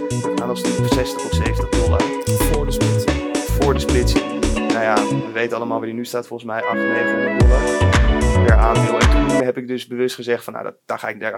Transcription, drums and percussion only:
0.10 open hi-hat
0.24 closed hi-hat
0.38 kick, closed hi-hat
0.65 snare, open hi-hat
0.78 closed hi-hat
0.92 kick, snare, closed hi-hat
1.19 open hi-hat
1.32 closed hi-hat
1.46 kick, closed hi-hat
1.73 snare, open hi-hat
1.86 closed hi-hat
2.00 kick, snare, closed hi-hat
2.13 closed hi-hat
2.27 open hi-hat
2.40 snare, closed hi-hat
2.54 kick, closed hi-hat
2.81 snare, open hi-hat
2.94 closed hi-hat
3.08 kick, snare, closed hi-hat
3.35 snare, open hi-hat
3.48 closed hi-hat
3.62 kick, snare, closed hi-hat
3.89 snare, open hi-hat
4.03 closed hi-hat
4.16 kick, snare, closed hi-hat
4.30 closed hi-hat
4.43 snare, open hi-hat
4.57 closed hi-hat
4.70 kick, snare, closed hi-hat
4.97 snare, open hi-hat
5.10 closed hi-hat
7.40 kick, closed hi-hat, crash
7.54 closed hi-hat
7.67 open hi-hat
7.81 closed hi-hat
7.94 kick, clap, closed hi-hat
8.21 open hi-hat
8.35 closed hi-hat
8.48 kick, closed hi-hat
8.62 closed hi-hat
8.75 open hi-hat
8.89 closed hi-hat
9.02 kick, clap, closed hi-hat
9.29 open hi-hat

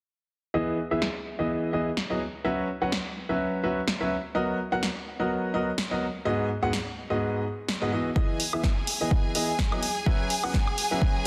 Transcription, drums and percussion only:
1.02 snare
1.97 snare
2.92 snare
3.88 snare
4.83 snare
5.78 snare
6.73 snare
7.68 snare
8.16 kick
8.40 open hi-hat
8.53 high woodblock
8.64 kick, snare
8.87 open hi-hat
9.11 kick
9.35 open hi-hat
9.59 kick, snare
9.72 high woodblock
9.83 open hi-hat
10.06 kick
10.30 open hi-hat
10.44 open hi-hat, high woodblock
10.54 kick, snare
10.67 high woodblock
10.78 open hi-hat
11.02 kick

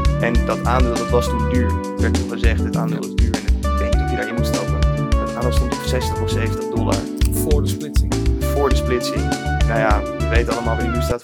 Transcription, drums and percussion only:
0.05 kick, snare, closed hi-hat
0.20 closed hi-hat
0.35 kick, closed hi-hat
0.50 snare, closed hi-hat
0.65 closed hi-hat
0.80 kick, snare, closed hi-hat
0.96 snare
1.09 closed hi-hat
1.25 closed hi-hat
1.39 closed hi-hat
1.55 closed hi-hat
1.69 closed hi-hat
1.84 closed hi-hat
1.99 snare, closed hi-hat
2.15 snare
2.29 closed hi-hat
2.44 kick, closed hi-hat
2.58 closed hi-hat
2.73 closed hi-hat
2.88 closed hi-hat
3.03 closed hi-hat
3.18 kick, snare, closed hi-hat
3.34 snare
3.48 kick, closed hi-hat
3.63 closed hi-hat
3.78 closed hi-hat
3.92 kick, closed hi-hat
4.08 closed hi-hat
4.22 closed hi-hat
4.38 closed hi-hat
4.54 snare
4.68 closed hi-hat
4.83 kick, closed hi-hat
4.97 closed hi-hat
5.12 kick, closed hi-hat
5.27 snare, closed hi-hat
5.42 closed hi-hat
5.56 kick, snare, closed hi-hat
5.72 snare
5.86 closed hi-hat
6.01 closed hi-hat
6.16 closed hi-hat
6.31 closed hi-hat
6.46 closed hi-hat
6.61 closed hi-hat
6.77 closed hi-hat
6.92 snare
7.07 closed hi-hat
7.21 kick, closed hi-hat
7.36 closed hi-hat
7.51 kick, closed hi-hat
7.66 snare, closed hi-hat
7.81 closed hi-hat
7.96 kick, closed hi-hat
8.12 snare
8.26 kick, closed hi-hat
8.41 closed hi-hat
8.56 closed hi-hat
8.71 kick, closed hi-hat
8.86 closed hi-hat
9.01 closed hi-hat
9.16 snare, closed hi-hat
9.32 snare
9.46 closed hi-hat
9.61 kick, snare, closed hi-hat
9.76 closed hi-hat
9.91 kick, closed hi-hat
10.06 closed hi-hat
10.20 closed hi-hat
10.35 kick, snare, closed hi-hat
10.51 snare
10.65 closed hi-hat
10.80 closed hi-hat
10.95 closed hi-hat

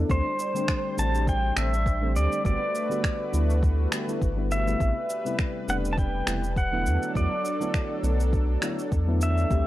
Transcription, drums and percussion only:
0.10 kick, shaker
0.39 shaker
0.56 shaker
0.68 finger snap, kick, shaker
0.98 shaker
1.15 shaker
1.27 kick, shaker
1.57 finger snap, shaker
1.74 shaker
1.86 kick, shaker
2.16 shaker
2.32 shaker
2.45 kick, shaker
2.75 shaker
2.91 shaker
3.04 finger snap, kick, shaker
3.34 shaker
3.50 shaker
3.63 kick, shaker
3.92 finger snap, shaker
4.09 shaker
4.21 kick, shaker
4.51 shaker
4.68 shaker
4.80 kick, shaker
5.10 shaker
5.26 shaker
5.39 finger snap, kick, shaker
5.69 shaker
5.85 shaker
5.98 kick, shaker
6.27 finger snap, shaker
6.44 shaker
6.56 kick, shaker
6.86 shaker
7.03 shaker
7.15 kick, shaker
7.45 shaker
7.61 shaker
7.74 finger snap, kick, shaker
8.04 shaker
8.20 shaker
8.33 kick, shaker
8.62 finger snap, shaker
8.79 shaker
8.92 kick, shaker
9.21 shaker
9.38 shaker
9.51 kick, shaker

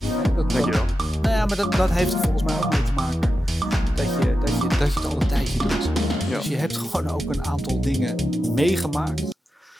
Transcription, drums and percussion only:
0.00 open hi-hat
0.25 kick, closed hi-hat
0.50 open hi-hat
0.64 closed hi-hat, high woodblock
0.74 kick, clap, closed hi-hat
0.89 closed hi-hat
1.00 open hi-hat, high woodblock
1.14 closed hi-hat
1.24 kick, closed hi-hat
1.49 open hi-hat
1.63 closed hi-hat, high woodblock
1.74 kick, clap, closed hi-hat
1.88 closed hi-hat
1.99 open hi-hat
2.24 kick, closed hi-hat
2.49 open hi-hat
2.63 closed hi-hat, high woodblock
2.73 kick, clap, closed hi-hat
2.88 closed hi-hat
2.98 open hi-hat, high woodblock
3.12 closed hi-hat
3.23 kick, closed hi-hat
3.48 open hi-hat
3.62 closed hi-hat, high woodblock
3.72 kick, clap, closed hi-hat
3.87 closed hi-hat
3.98 open hi-hat
4.22 kick, closed hi-hat
4.47 open hi-hat
4.61 closed hi-hat, high woodblock
4.72 kick, clap, closed hi-hat
4.86 closed hi-hat
4.97 open hi-hat, high woodblock
5.11 closed hi-hat
5.21 kick, snare, closed hi-hat
5.36 snare
5.46 open hi-hat
5.60 snare, closed hi-hat, high woodblock
5.71 snare, clap, closed hi-hat
5.85 closed hi-hat
5.96 snare, open hi-hat
6.10 snare
6.21 closed hi-hat, crash, shaker
6.35 closed hi-hat, shaker
6.46 shaker
6.59 closed hi-hat, shaker
6.70 closed hi-hat, shaker
6.84 closed hi-hat, shaker
6.95 closed hi-hat, shaker
7.09 closed hi-hat, shaker
7.20 closed hi-hat, shaker
7.34 closed hi-hat, shaker
7.44 closed hi-hat, shaker
7.59 closed hi-hat, shaker
7.69 closed hi-hat, shaker
7.83 closed hi-hat, shaker
7.94 closed hi-hat, shaker
8.08 closed hi-hat, shaker
8.19 closed hi-hat, shaker
8.33 closed hi-hat, shaker
8.44 shaker
8.58 closed hi-hat, shaker
8.68 closed hi-hat, shaker
8.82 closed hi-hat, shaker
8.93 closed hi-hat, shaker
9.07 closed hi-hat, shaker
9.18 closed hi-hat, shaker

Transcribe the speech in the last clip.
Hè, dat, dat, nou ja, maar dat, dat heeft er volgens mij ook mee te maken dat je, dat je, dat je het al een tijdje doet. Hè? Ja. Dus je hebt gewoon ook een aantal dingen meegemaakt.